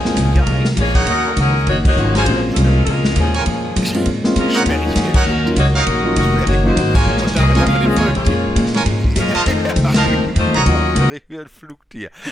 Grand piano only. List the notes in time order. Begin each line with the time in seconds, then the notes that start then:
0.05 G#3 A#3 C4 C#4 F4
1.97 F#3 A#3 C#4 D#4 F4
2.27 G#3 A#3 C4 C#4 F4
3.94 G#3 A#3 C4 C#4 F4
4.24 G#3 A#3 C4 C#4 F4
4.84 F#3 A#3 C#4 D#4 F4
5.44 F#3 A#3 C#4 D#4 F4
6.04 F#3 A#3 C#4 D#4 F4
6.64 F#3 A#3 C#4 D#4 F4
7.54 G#3 A#3 C4 C#4 F4
7.83 G#3 A#3 C4 C#4 F4
8.25 G#3 A#3 C#4 F4
10.66 F#3 A#3 C#4 D#4 F4